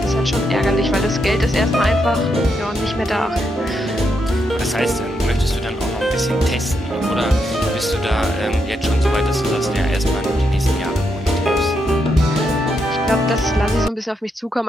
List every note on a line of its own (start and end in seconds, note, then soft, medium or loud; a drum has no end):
0.00 0.31 C2 medium
0.00 0.23 C3 medium
0.00 2.28 D3 medium
0.00 2.28 E3 medium
0.00 0.23 E3 soft
0.00 2.28 D4 medium
0.00 2.28 B4 medium
0.00 kick soft
0.00 ride medium
0.05 0.23 B3 medium
0.05 0.24 D4 medium
0.05 0.23 G4 loud
0.32 0.62 B1 medium
0.32 0.53 C3 medium
0.32 0.53 E3 medium
0.32 0.53 B3 medium
0.32 0.53 D4 medium
0.32 kick soft
0.32 snare medium
0.32 hi-hat pedal medium
0.32 ride medium
0.36 0.52 E4 medium
0.51 0.91 D3 medium
0.51 0.91 G3 medium
0.51 0.91 B3 medium
0.51 0.91 C4 medium
0.51 0.91 E4 medium
0.51 0.81 G4 loud
0.62 0.92 G1 medium
0.62 0.83 C3 medium
0.62 0.84 E3 medium
0.62 0.84 B3 medium
0.62 0.84 D4 medium
0.62 kick soft
0.62 ride medium
0.83 0.97 D#4 medium
0.93 1.10 A1 loud
0.93 1.14 C3 medium
0.93 1.14 E3 medium
0.93 1.14 B3 medium
0.93 1.14 D4 medium
0.93 1.25 E4 medium
0.93 kick soft
0.93 snare medium
0.93 hi-hat pedal medium
0.93 ride medium
1.13 muted upright bass stroke soft
1.23 1.53 C2 loud
1.23 1.44 C3 soft
1.23 1.44 E3 medium
1.23 1.45 B3 medium
1.23 1.45 D4 medium
1.23 1.37 G4 medium
1.23 kick soft
1.23 snare soft
1.23 ride medium
1.42 kick medium
1.42 ride medium
1.53 1.83 D2 medium
1.53 1.74 C3 medium
1.53 1.75 E3 medium
1.53 1.75 B3 medium
1.53 1.75 D4 medium
1.53 kick soft
1.53 snare medium
1.53 hi-hat pedal medium
1.53 ride medium
1.73 1.83 D3 medium
1.73 1.83 G3 medium
1.73 1.83 B3 medium
1.73 1.84 C4 medium
1.73 1.84 E4 medium
1.73 1.87 D#5 loud
1.73 ride medium
1.84 2.14 E2 medium
1.84 2.05 C3 medium
1.84 2.06 E3 medium
1.84 2.06 B3 medium
1.84 2.06 D4 medium
1.84 2.03 E5 loud
1.84 kick soft
1.84 ride medium
2.03 2.19 D5 medium
2.14 2.44 G2 loud
2.14 2.36 C3 medium
2.14 2.36 E3 medium
2.14 2.36 B3 medium
2.14 2.36 D4 medium
2.14 2.35 B4 medium
2.14 hi-hat pedal medium
2.14 mid tom medium
2.33 2.44 F3 medium
2.33 2.44 G3 medium
2.33 2.45 A3 medium
2.33 2.45 C4 medium
2.33 2.45 E4 medium
2.33 2.50 A#4 loud
2.33 snare medium
2.44 2.62 F2 medium
2.44 2.65 F3 soft
2.44 4.26 G3 medium
2.44 3.66 A3 medium
2.44 2.66 A3 soft
2.44 3.66 E4 medium
2.44 2.66 E4 soft
2.44 3.66 F4 medium
2.44 2.67 G4 medium
2.44 kick medium
2.44 crash medium
2.49 2.66 A4 medium
2.63 2.81 C4 soft
2.63 muted upright bass stroke soft
2.75 2.86 A2 medium
2.75 2.96 F3 medium
2.75 2.96 A3 medium
2.75 2.96 E4 medium
2.75 2.97 G4 medium
2.75 kick soft
2.75 snare medium
2.75 hi-hat pedal medium
2.75 ride medium
2.79 2.96 E4 medium
2.85 2.95 F2 medium
2.95 3.05 E2 medium
2.95 3.10 G4 medium
3.05 3.23 G2 medium
3.05 3.27 F3 medium
3.05 3.27 A3 soft
3.05 3.27 E4 medium
3.05 3.29 A4 loud
3.05 kick soft
3.05 ride medium
3.09 3.28 G4 medium
3.25 3.42 F4 medium
3.25 muted upright bass stroke soft
3.36 3.66 E2 medium
3.36 3.57 F3 medium
3.36 3.58 A3 medium
3.36 3.58 E4 medium
3.36 kick soft
3.36 snare medium
3.36 hi-hat pedal medium
3.36 ride medium
3.40 3.57 D4 medium
3.40 3.58 G4 medium
3.56 3.95 G3 medium
3.56 3.95 A3 medium
3.56 3.95 B3 medium
3.56 3.96 C4 medium
3.56 3.96 E4 medium
3.56 3.72 E4 medium
3.67 3.96 A1 medium
3.67 3.88 A2 medium
3.67 4.28 C3 medium
3.67 3.89 G3 soft
3.67 4.28 A3 medium
3.67 4.27 E4 medium
3.67 3.88 F#4 medium
3.67 kick soft
3.67 ride medium
3.71 3.89 C4 soft
3.71 3.89 E4 medium
3.86 4.03 A3 medium
3.86 snare medium
3.97 4.27 G1 loud
3.97 4.18 A2 medium
3.97 4.19 G3 medium
3.97 4.19 C4 medium
3.97 4.19 E4 medium
3.97 kick soft
3.97 snare medium
3.97 hi-hat pedal medium
3.97 ride medium
4.02 4.21 C4 medium
4.19 4.33 E4 medium
4.28 4.57 D2 medium
4.28 4.48 D3 medium
4.28 4.89 D3 medium
4.28 4.88 A#3 medium
4.28 4.49 A#3 medium
4.28 4.88 C4 medium
4.28 4.49 C4 medium
4.28 4.89 F#4 medium
4.28 4.49 F#4 medium
4.28 kick soft
4.28 ride medium
4.32 4.49 F#4 medium
4.50 4.56 A#4 loud
4.58 4.88 A#1 loud
4.58 4.79 D3 medium
4.58 4.79 A#3 medium
4.58 4.79 C4 medium
4.58 4.80 F#4 medium
4.58 kick soft
4.58 snare medium
4.58 hi-hat pedal medium
4.58 ride medium
4.78 5.17 G3 medium
4.78 5.17 A#3 medium
4.78 5.17 D4 medium
4.78 5.18 F4 medium
4.78 5.18 A4 medium
4.78 4.94 A#4 loud
4.78 ride medium
4.89 5.18 G1 medium
4.89 6.09 F3 medium
4.89 5.09 G3 medium
4.89 6.09 A3 medium
4.89 6.69 A#3 medium
4.89 5.09 A#3 soft
4.89 5.10 F4 soft
4.89 6.09 G4 medium
4.89 5.10 A4 medium
4.89 5.21 A4 medium
4.89 kick soft
4.89 ride medium
5.19 5.49 F1 medium
5.19 5.40 G3 medium
5.19 5.40 A#3 medium
5.19 5.40 F4 medium
5.19 5.40 A4 medium
5.19 kick soft
5.19 snare medium
5.19 hi-hat pedal medium
5.19 ride medium
5.38 kick medium
5.49 5.67 A1 medium
5.49 5.70 G3 medium
5.49 5.70 A#3 medium
5.49 5.71 F4 medium
5.49 5.71 A4 medium
5.49 kick soft
5.49 ride medium
5.69 muted upright bass stroke soft
5.80 5.97 A#1 loud
5.80 6.00 G3 medium
5.80 6.00 A#3 medium
5.80 6.01 F4 medium
5.80 6.01 A4 medium
5.80 kick soft
5.80 snare medium
5.80 hi-hat pedal medium
5.80 ride medium
5.99 6.16 C5 loud
5.99 muted upright bass stroke soft
6.10 6.40 C2 medium
6.10 6.30 C3 soft
6.10 7.31 D#3 medium
6.10 6.31 F#3 soft
6.10 6.31 A#3 soft
6.10 6.71 C4 medium
6.10 6.32 D#4 medium
6.10 6.71 F#4 medium
6.10 kick soft
6.10 ride medium
6.14 6.43 A#4 medium
6.30 6.40 F#3 medium
6.30 6.40 A#3 medium
6.30 6.40 C4 medium
6.30 6.40 D#4 medium
6.30 6.40 A#4 medium
6.40 6.70 D#2 medium
6.40 6.61 C3 medium
6.40 6.61 F#3 medium
6.40 6.61 A#3 medium
6.40 6.61 D#4 medium
6.40 kick soft
6.40 snare medium
6.40 hi-hat pedal medium
6.40 ride medium
6.70 6.99 F2 medium
6.70 6.91 F3 medium
6.70 7.31 A3 medium
6.70 7.29 C#4 medium
6.70 6.91 C#4 medium
6.70 6.91 D#4 medium
6.70 9.72 F4 medium
6.70 6.92 A4 medium
6.70 kick soft
6.70 ride medium
6.90 7.29 F3 medium
6.90 7.29 A3 medium
6.90 7.29 C#4 medium
6.90 7.30 D#4 medium
6.90 7.30 G#4 medium
7.00 7.12 A2 medium
7.00 7.22 F3 medium
7.00 7.22 C#4 medium
7.00 7.22 D#4 medium
7.00 7.23 A4 medium
7.00 7.23 D#5 medium
7.00 hi-hat pedal medium
7.00 high tom medium
7.11 7.20 F2 medium
7.19 7.30 D#2 medium
7.19 7.38 C5 loud
7.19 snare medium
7.29 7.61 A#2 medium
7.29 7.52 A#2 medium
7.29 8.51 G#3 medium
7.29 8.51 A#3 medium
7.29 9.71 C#4 medium
7.29 kick medium
7.29 crash medium
7.33 7.53 G#3 medium
7.33 7.53 C#4 soft
7.33 7.53 F4 medium
7.33 7.53 C#5 medium
7.51 7.68 D#5 loud
7.51 snare medium
7.61 7.91 G#2 medium
7.61 7.83 A#2 medium
7.61 7.83 G#3 medium
7.61 7.84 C#4 medium
7.61 kick soft
7.61 snare medium
7.61 hi-hat pedal medium
7.61 ride medium
7.65 7.84 F4 medium
7.65 7.82 C5 medium
7.83 7.97 A#4 medium
7.92 8.10 G2 medium
7.92 8.13 A#2 medium
7.92 8.13 G#3 medium
7.92 8.14 C#4 medium
7.92 8.14 F4 medium
7.92 8.13 G#4 medium
7.92 kick soft
7.92 ride medium
8.10 muted upright bass stroke soft
8.10 kick medium
8.15 8.21 C#4 medium
8.22 8.52 F2 medium
8.22 8.43 A#2 medium
8.22 8.44 G#3 medium
8.22 8.44 C#4 medium
8.22 8.44 F4 medium
8.22 kick soft
8.22 snare medium
8.22 hi-hat pedal medium
8.22 ride medium
8.42 8.52 F3 medium
8.42 8.52 A#3 medium
8.42 8.52 C4 medium
8.42 8.52 C#4 medium
8.42 8.53 G4 medium
8.53 8.71 D#2 medium
8.53 8.73 D#3 medium
8.53 9.74 F3 medium
8.53 9.74 C4 medium
8.53 8.74 C#4 medium
8.53 8.74 G4 medium
8.53 8.74 C5 medium
8.53 kick soft
8.53 ride medium
8.72 muted upright bass stroke soft
8.83 9.13 C#2 loud
8.83 9.04 D#3 medium
8.83 9.04 C#4 medium
8.83 9.04 G4 medium
8.83 9.05 C5 medium
8.83 kick soft
8.83 snare medium
8.83 hi-hat pedal medium
8.83 ride medium
9.03 9.32 G#4 loud
9.03 snare soft
9.03 ride medium
9.14 9.43 C2 medium
9.14 9.34 D#3 medium
9.14 9.34 C#4 soft
9.14 9.35 G4 medium
9.14 9.35 C5 medium
9.14 kick soft
9.14 ride medium
9.34 9.44 G4 medium
9.44 9.73 A#1 medium
9.44 9.64 D#3 medium
9.44 9.65 C#4 medium
9.44 9.65 G4 medium
9.44 9.65 C5 medium
9.44 kick soft
9.44 snare medium
9.44 hi-hat pedal medium
9.44 ride medium
9.48 9.64 G4 medium
9.64 9.74 G#3 medium
9.64 9.74 A#3 medium
9.64 9.74 C4 medium
9.64 9.74 D#4 medium
9.64 9.74 G4 medium
9.64 ride medium
9.74 10.04 G#1 loud
9.74 10.95 C3 medium
9.74 9.95 G#3 medium
9.74 10.95 G#3 medium
9.74 11.99 A#3 medium
9.74 9.96 C4 medium
9.74 10.95 G4 medium
9.74 9.96 G4 medium
9.74 9.96 A#4 medium
9.74 kick soft
9.74 ride medium
9.94 ride medium
10.05 10.34 A#1 medium
10.05 10.25 G#3 medium
10.05 10.25 C4 medium
10.05 10.26 G4 medium
10.05 10.26 A#4 medium
10.05 kick soft
10.05 snare medium
10.05 hi-hat pedal medium
10.24 10.34 G#3 medium
10.24 10.34 A#3 medium
10.24 10.34 C4 medium
10.24 10.34 D#4 medium
10.24 10.34 G4 medium
10.24 ride medium
10.35 10.64 C2 loud
10.35 10.56 G#3 medium
10.35 10.56 C4 medium
10.35 10.56 G4 medium
10.35 10.57 A#4 medium
10.35 kick soft
10.54 kick medium
10.65 10.83 D#2 loud
10.65 10.86 G#3 medium
10.65 10.86 C4 medium
10.65 10.86 G4 medium
10.65 10.87 A#4 medium
10.65 kick soft
10.65 snare medium
10.65 hi-hat pedal medium
10.65 ride medium
10.84 10.94 G3 medium
10.84 10.95 A#3 medium
10.84 10.95 D4 medium
10.84 10.95 F4 medium
10.84 10.95 A#4 medium
10.84 muted upright bass stroke soft
10.84 ride medium
10.95 11.25 G2 medium
10.95 11.99 D3 medium
10.95 11.16 G3 medium
10.95 11.56 G3 medium
10.95 11.16 D4 medium
10.95 11.56 F4 medium
10.95 11.17 F4 medium
10.95 11.17 A#4 medium
10.95 kick soft
10.95 ride medium
11.26 11.55 F2 loud
11.26 11.46 G3 medium
11.26 11.46 D4 medium
11.26 11.47 F4 medium
11.26 11.47 A#4 medium
11.26 kick soft
11.26 snare medium
11.26 hi-hat pedal medium
11.26 ride medium
11.46 11.56 G3 medium
11.46 11.56 C4 medium
11.46 11.56 D4 medium
11.46 11.56 E4 medium
11.46 11.73 G#4 loud
11.46 11.56 A#4 medium
11.56 11.86 E2 medium
11.56 11.76 C3 medium
11.56 11.77 A#3 medium
11.56 11.99 C4 medium
11.56 11.77 D4 medium
11.56 11.99 E4 medium
11.56 11.78 E4 medium
11.56 kick soft
11.56 ride medium
11.76 11.86 G4 medium
11.86 12.16 D2 loud
11.86 12.07 C3 medium
11.86 12.07 A#3 medium
11.86 12.07 D4 medium
11.86 12.08 E4 medium
11.86 11.99 G4 loud
11.86 hi-hat pedal medium
11.86 mid tom medium
12.06 mid tom medium
12.16 12.34 C2 medium
12.16 12.37 C3 soft
12.16 13.36 D3 medium
12.16 12.37 E3 soft
12.16 12.34 G3 medium
12.16 12.34 B3 medium
12.16 13.88 B3 medium
12.16 12.37 B3 soft
12.16 13.36 D4 medium
12.16 12.38 D4 medium
12.16 12.36 D4 medium
12.16 13.36 E4 medium
12.16 12.34 E4 medium
12.16 12.36 G4 medium
12.16 12.36 B4 medium
12.16 12.36 E5 medium
12.16 kick medium
12.16 crash medium
12.35 12.66 B2 medium
12.35 12.66 E3 medium
12.35 12.66 A3 medium
12.35 12.67 G4 medium
12.35 12.67 D5 medium
12.35 12.68 E5 medium
12.35 12.68 A5 loud
12.35 muted upright bass stroke soft
12.35 snare loud
12.35 ride medium
12.48 12.77 D2 medium
12.48 12.67 C3 medium
12.48 12.68 E3 medium
12.48 12.68 B3 medium
12.48 12.68 D4 medium
12.48 hi-hat pedal medium
12.65 12.70 B3 medium
12.65 12.70 E4 medium
12.65 12.71 G4 medium
12.65 12.73 D5 medium
12.65 snare medium
12.69 12.74 E4 medium
12.69 12.74 B4 medium
12.69 12.74 G5 medium
12.77 13.07 E2 medium
12.77 12.97 C3 medium
12.77 12.98 E3 medium
12.77 13.06 B3 medium
12.77 12.98 B3 medium
12.77 12.98 D4 medium
12.77 13.06 E4 medium
12.77 13.06 G4 medium
12.77 13.07 B4 medium
12.77 13.07 D5 medium
12.77 13.07 G5 loud
12.77 kick soft
12.77 ride medium
12.81 13.08 E4 medium
13.07 13.37 C2 medium
13.07 13.37 B2 medium
13.07 13.27 C3 medium
13.07 13.28 E3 medium
13.07 13.37 E3 medium
13.07 13.37 A3 medium
13.07 13.28 B3 medium
13.07 13.28 D4 medium
13.07 kick soft
13.07 hi-hat pedal medium
13.07 ride medium
13.11 13.38 G4 medium
13.11 13.38 D5 medium
13.11 13.37 E5 medium
13.11 13.38 A5 medium
13.26 snare medium
13.38 13.48 B1 medium
13.38 13.58 B2 soft
13.38 13.88 D#3 medium
13.38 13.58 G3 soft
13.38 13.88 A3 medium
13.38 13.59 A3 soft
13.38 13.59 D#4 medium
13.38 13.88 G4 medium
13.38 kick soft
13.38 ride medium
13.42 13.57 A3 medium
13.42 13.58 D#4 medium
13.42 13.58 G4 medium
13.42 13.58 A4 medium
13.42 13.58 D5 medium
13.42 13.58 G5 medium
13.48 13.57 A1 medium
13.57 13.67 G1 medium
13.57 13.68 A3 medium
13.57 13.68 D#4 medium
13.57 13.68 G4 medium
13.57 kick medium
13.61 13.70 D#4 medium
13.61 13.70 A4 medium
13.61 13.70 D5 medium
13.61 13.70 G5 medium
13.68 13.88 G1 loud
13.68 13.88 B2 medium
13.68 13.88 G3 medium
13.68 13.88 A3 medium
13.68 13.88 D#4 medium
13.68 kick soft
13.68 hi-hat pedal medium
13.68 ride medium
13.72 13.88 G3 medium
13.72 13.88 A3 medium
13.72 13.88 D4 medium
13.72 13.88 D#4 medium
13.72 13.88 G4 medium
13.72 13.88 D#5 medium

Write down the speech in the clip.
Das ist halt schon ärgerlich, weil das Geld ist erstmal einfach ja nicht mehr da. Hm. Aber das heißt, ähm, möchtest du dann auch noch ein bisschen testen oder bist du da ähm, jetzt schon so weit, dass du sagst, ja, erstmal die nächsten Jahre nur ETFs? Ich glaube, das lasse ich so ein bisschen auf mich zukommen.